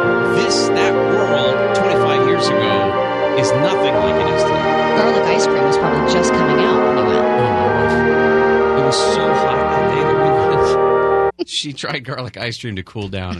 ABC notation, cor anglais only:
X:1
M:4/4
L:1/8
Q:1/4=64
K:Eb
V:1 name="Cor anglais"
f4 d c B2- | B4 c2 e a | g2 e3 z d2 |]